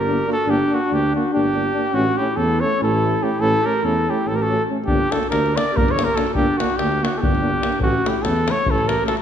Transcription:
Already playing: tuba G1, clarinet G4, flugelhorn A#4
0.07 euphonium A#3, trombone D4
0.26 euphonium A#3, trombone D4, clarinet F#4
0.32 flugelhorn A4
0.46 tuba G1, euphonium A#3, trombone D4, clarinet D4, flugelhorn G4
0.68 trombone D4
0.72 euphonium A#3, clarinet D4, flugelhorn F#4
0.88 tuba D2, trombone D4, clarinet D4
0.93 euphonium A#3, flugelhorn G4
1.12 trombone D4, clarinet D4, flugelhorn F#4
1.16 euphonium A#3
1.32 clarinet D4, trombone D4, flugelhorn G4
1.36 tuba G1, euphonium A#3
1.54 euphonium A#3, trombone D4
1.73 trombone D4
1.77 euphonium A#3
1.91 tuba A1, euphonium A3, clarinet C#4, trombone C#4, flugelhorn F#4
2.17 euphonium A3, trombone C#4, clarinet E4, flugelhorn G4
2.36 tuba E2, trombone C#4, clarinet E4, flugelhorn A4
2.41 euphonium A3
2.60 euphonium A3, trombone C#4, clarinet A4, flugelhorn C#5
2.78 tuba A1, euphonium A3, trombone C#4, clarinet E4
2.83 flugelhorn A4
3.02 euphonium A3, trombone C#4
3.22 euphonium A3, trombone C#4, clarinet E4, flugelhorn G4
3.40 tuba A1, euphonium A3, trombone C#4, clarinet E4, flugelhorn A4
3.62 euphonium A3, trombone C#4, clarinet G4, flugelhorn A#4
3.83 tuba E2, euphonium A3, trombone C#4, clarinet E4, flugelhorn A4
4.07 euphonium A3, trombone C#4, clarinet E4, flugelhorn G4
4.25 tuba A1, trombone C#4, clarinet E4, flugelhorn A4
4.31 euphonium A3
4.35 clarinet G4, flugelhorn A#4
4.42 clarinet F#4, flugelhorn A4
4.49 euphonium A3, trombone C#4
4.69 euphonium A3, trombone C#4
4.85 tuba G1, trombone D4, clarinet D4, flugelhorn G4, davul low
4.90 euphonium A#3
5.09 trombone D4, clarinet F#4, flugelhorn A4, davul high
5.15 euphonium A#3
5.23 davul high
5.29 tuba D2, euphonium A#3, trombone D4, clarinet G4, flugelhorn A#4, davul high
5.46 davul high
5.54 euphonium A#3, trombone D4, clarinet A#4, flugelhorn D5, davul high
5.72 tuba G1, euphonium A#3, trombone D4, clarinet G4, flugelhorn A#4
5.77 davul low
5.88 clarinet A4, flugelhorn C#5, davul high
5.98 euphonium A#3, trombone D4, davul high
6.04 clarinet G4, flugelhorn A#4
6.15 euphonium A#3, trombone D4, clarinet F#4, flugelhorn A4, davul high
6.27 davul high
6.34 tuba G1, euphonium A#3, trombone D4, clarinet D4, flugelhorn G4, davul low
6.58 euphonium A#3, trombone D4, clarinet D4, flugelhorn F#4, davul high
6.70 davul high
6.76 euphonium A#3, trombone D4, clarinet D4, flugelhorn G4, davul high
6.81 tuba D2
6.92 davul high
7.01 euphonium A#3, clarinet D4, trombone D4, flugelhorn F#4, davul high
7.16 clarinet F#4, flugelhorn A4
7.21 tuba G1, euphonium A#3, clarinet D4, trombone D4, flugelhorn G4, davul low
7.35 davul high
7.41 euphonium A#3, trombone D4
7.60 euphonium A#3, trombone D4, davul high
7.73 davul high
7.78 tuba A1, euphonium A3, trombone C#4, clarinet C#4, flugelhorn F#4, davul low
8.04 euphonium A3, trombone C#4, clarinet E4, davul high
8.08 flugelhorn G4
8.22 tuba E2, euphonium A3, trombone C#4, clarinet E4, flugelhorn A4, davul high
8.36 davul high
8.45 euphonium A3, trombone C#4, clarinet A4, davul high
8.51 flugelhorn C#5
8.65 tuba A1, euphonium A3, trombone C#4, davul low
8.69 clarinet E4, flugelhorn A4
8.78 davul high
8.85 euphonium A3, trombone C#4, clarinet G4, flugelhorn A#4
8.89 davul high
9.03 euphonium A3, trombone C#4, flugelhorn A4
9.08 clarinet F#4, davul high
9.17 davul high

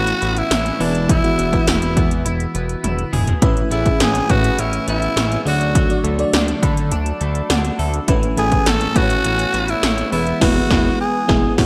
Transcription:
Already playing: analog synth bass A1, fm electric piano A2 A3 C#4 E4 B4, clean electric guitar E3 B3, tenor saxophone F#4
0.07 clean electric guitar C#4, closed hi-hat
0.21 analog synth bass A1, clean electric guitar B3, closed hi-hat
0.36 tenor saxophone E4, closed hi-hat
0.51 analog synth bass A1, clean electric guitar C#4, snare, closed hi-hat, tambourine
0.66 closed hi-hat
0.79 analog synth bass E1, clean electric guitar E3, fm electric piano E3 G#3 B3 E4 B4, tenor saxophone D4, open hi-hat
0.95 closed hi-hat
1.09 clean electric guitar E3, tenor saxophone E4, kick, closed hi-hat
1.23 fm electric piano G#3 B3 E4 F#4, closed hi-hat
1.38 analog synth bass E1, clean electric guitar B3, closed hi-hat
1.52 fm electric piano G#3 B3 E4 B4, kick, closed hi-hat
1.67 analog synth bass E1, clean electric guitar E4, tenor saxophone E4, snare, closed hi-hat, tambourine
1.82 closed hi-hat
1.96 analog synth bass E2, clean electric guitar B3, kick, closed hi-hat
2.11 closed hi-hat
2.25 analog synth bass E1, clean electric guitar E4, closed hi-hat
2.40 closed hi-hat
2.55 analog synth bass E1, clean electric guitar B3, closed hi-hat
2.69 closed hi-hat
2.84 analog synth bass E1, clean electric guitar E4, closed hi-hat, high tom
2.99 closed hi-hat
3.13 analog synth bass E1, clean electric guitar G#4, mid tom, open hi-hat
3.27 closed hi-hat, floor tom
3.42 analog synth bass A1, fm electric piano A2 A3 C#4 E4 B4, clean electric guitar E3, kick, closed hi-hat
3.57 closed hi-hat
3.71 analog synth bass A1, fm electric piano A3 C#4 E4 G#4, clean electric guitar B3, tenor saxophone E4, closed hi-hat
3.86 kick, closed hi-hat
4.00 analog synth bass A1, clean electric guitar C#4, tenor saxophone G#4, snare, closed hi-hat, tambourine
4.15 closed hi-hat
4.29 analog synth bass A2, fm electric piano A3 C#4 E4 B4, clean electric guitar B3, tenor saxophone F#4, kick, closed hi-hat
4.44 closed hi-hat
4.59 analog synth bass A1, clean electric guitar C#4, tenor saxophone E4, closed hi-hat
4.73 closed hi-hat
4.88 analog synth bass A1, clean electric guitar B3, tenor saxophone E4, closed hi-hat
5.02 closed hi-hat
5.16 analog synth bass A1, clean electric guitar C#4, snare, closed hi-hat, tambourine
5.32 closed hi-hat
5.45 analog synth bass D2, fm electric piano D3 A3 D4 F#4 D5, clean electric guitar F#3, tenor saxophone F#4, open hi-hat
5.61 closed hi-hat
5.75 clean electric guitar F#3, kick, closed hi-hat
5.89 fm electric piano A3 D4 F#4 D5, closed hi-hat
6.04 analog synth bass D2, clean electric guitar A3, closed hi-hat
6.18 fm electric piano A3 D4 F#4 D5, closed hi-hat
6.33 analog synth bass D2, clean electric guitar D4, snare, closed hi-hat, tambourine
6.48 closed hi-hat
6.62 analog synth bass D3, clean electric guitar A3, fm electric piano B5, kick, closed hi-hat
6.77 closed hi-hat
6.92 analog synth bass D2, clean electric guitar D4, fm electric piano A5, closed hi-hat
7.06 closed hi-hat
7.20 analog synth bass D2, clean electric guitar A3, closed hi-hat
7.35 closed hi-hat
7.50 analog synth bass D2, clean electric guitar D4, fm electric piano F#5, snare, closed hi-hat, tambourine
7.65 closed hi-hat
7.79 analog synth bass D2, clean electric guitar A4, fm electric piano E5, open hi-hat
7.94 closed hi-hat
8.08 analog synth bass A1, fm electric piano A2 A3 C#4 E4 B4, clean electric guitar E3, kick, closed hi-hat
8.23 closed hi-hat
8.37 analog synth bass A1, fm electric piano A3 B3 E4 A4, clean electric guitar B3, tenor saxophone G#4, closed hi-hat
8.43 fm electric piano C#4
8.52 kick, closed hi-hat
8.66 analog synth bass A1, clean electric guitar C#4, tenor saxophone A4, snare, closed hi-hat, tambourine
8.81 closed hi-hat
8.95 analog synth bass A2, fm electric piano A3 C#4 E4 B4, clean electric guitar B3, tenor saxophone F#4, kick, closed hi-hat
9.03 fm electric piano C#5
9.10 closed hi-hat
9.24 analog synth bass A1, clean electric guitar C#4, closed hi-hat
9.39 closed hi-hat
9.54 analog synth bass A1, clean electric guitar B3, closed hi-hat
9.68 tenor saxophone E4, closed hi-hat
9.83 analog synth bass A1, clean electric guitar C#4, snare, closed hi-hat, tambourine
9.98 closed hi-hat
10.12 analog synth bass E1, fm electric piano E3 G#3 B3 E4 B4, clean electric guitar B3, tenor saxophone E4, open hi-hat
10.27 closed hi-hat
10.41 analog synth bass E1, fm electric piano G#3 B3 E4 B4, tenor saxophone F#4, kick, snare, crash
10.70 analog synth bass E1, fm electric piano G#3 B3 E4 B4, kick, snare
11.01 tenor saxophone G#4
11.28 analog synth bass E1, fm electric piano G#3 B3 E4, kick, snare
11.57 analog synth bass A1, fm electric piano A2 A3 E4 F#4 C#5, kick, snare, crash

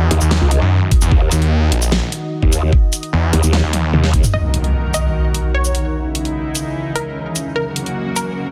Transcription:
Already playing: analog synth pad D#3 D#4 F#4 D#5
0.11 wobble bass D#2, closed hi-hat
0.21 detuned saw bass D#2, shaker
0.31 snare
0.41 wobble bass C#2
0.51 closed hi-hat
0.61 detuned saw bass F#2
0.91 kick, closed hi-hat
1.02 detuned saw bass E2, shaker
1.12 wobble bass D#2, kick
1.32 detuned saw bass D#2, closed hi-hat, shaker
1.42 closed hi-hat
1.72 detuned saw bass A#1, closed hi-hat
1.82 shaker
1.92 snare
2.12 closed hi-hat
2.42 wobble bass D#2, kick
2.53 closed hi-hat, shaker
2.73 kick
2.93 closed hi-hat, shaker
3.03 closed hi-hat
3.13 detuned saw bass E2
3.33 wobble bass D#2, closed hi-hat
3.43 wobble bass D#2, shaker
3.53 snare
3.63 detuned saw bass D#2
3.73 closed hi-hat, high tom
3.93 wobble bass D#2, mid tom
4.04 snare
4.14 kick, closed hi-hat
4.24 mid tom, shaker
4.34 analog synth pad D#2 D#3 F#4 A#4, ambient pad D#4, synth pluck D#5, impact
4.43 ambient pad F#5
4.54 closed hi-hat
4.62 ambient pad A#4, closed hi-hat
4.94 synth pluck D#5, closed hi-hat, shaker
5.34 closed hi-hat
5.55 synth pluck C#5
5.65 shaker
5.75 closed hi-hat
5.95 analog synth pad C#2 C#3 D#4 E4, ambient pad C#4
6.05 ambient pad E3
6.10 ambient pad D#5
6.15 closed hi-hat
6.25 closed hi-hat
6.55 closed hi-hat, shaker
6.95 synth pluck A#4, closed hi-hat
7.36 closed hi-hat, shaker
7.56 analog synth pad F#2 A#3 F#4, synth pluck A#4, riser
7.76 ambient pad A#4, closed hi-hat
7.86 closed hi-hat
8.03 ambient pad F#5
8.16 synth pluck A#4, closed hi-hat, shaker

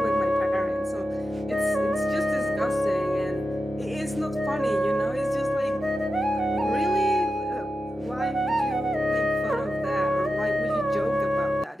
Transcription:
Already playing: harmonium C#2 G#2, bansuri C#5
1.50 bansuri D#5
1.75 bansuri C#5
1.94 bansuri D#5
2.59 bansuri C#5
4.34 bansuri D#5
4.59 bansuri C#5
5.16 bansuri C#5
5.55 harmonium C#2 G#2
5.81 bansuri D#5
5.99 bansuri D#5
6.11 bansuri F#5
6.22 bansuri G#5
6.35 bansuri F#5 G#5
6.58 bansuri G#5 A#5
8.19 bansuri F#5
8.34 bansuri F#5
8.48 bansuri A#5
8.60 bansuri G#5
8.71 bansuri F#5
8.83 bansuri F#5
8.95 bansuri D#5
9.50 bansuri A#4 C#5
9.58 bansuri C#5
9.66 bansuri D#5
9.79 bansuri D#5
9.84 bansuri C#5
10.26 bansuri D#5
10.70 bansuri C#5

